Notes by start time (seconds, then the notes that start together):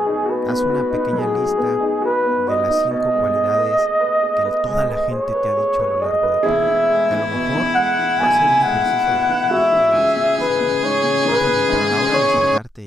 Already playing: B2 F#3 B3 G#4
0.06 D#4
0.26 F#4 B4
0.48 B3
0.70 F#4
0.91 D#4
1.13 F#3
1.19 G#4
1.35 F#4
1.57 B3
1.80 D#4
2.02 F#4 B4
2.25 B3
2.47 F#4 D#5
2.68 D#4
2.91 B2 D#5
3.14 G#3
3.36 G#4
3.58 B4
3.79 G#4
4.00 B4
4.23 G#4
4.45 B4
4.67 G#3
4.89 B4
5.11 G#4 C#5
5.34 B4
5.57 G#4
5.80 B4
6.01 G#4 D#5
6.23 B4
6.43 E1 E2 E4 G#4 E5
6.66 E3
6.90 G#3
7.12 E3
7.32 B2
7.54 E3
7.75 G#3 F#5
7.99 E3
8.19 B1 B2 G#5
8.42 E3
8.63 G#3 F#5
8.85 E3
9.07 B2
9.29 E3
9.49 G#3 F#4 E5
9.72 E3
9.93 C#2 G#4
10.16 C#3
10.38 E3 B4
10.60 C#3
10.82 G#2 C#5
11.03 C#3
11.24 E3 B4
11.46 C#3
11.69 G#1 G#2
11.91 C#3
12.13 E3 C#5
12.34 C#3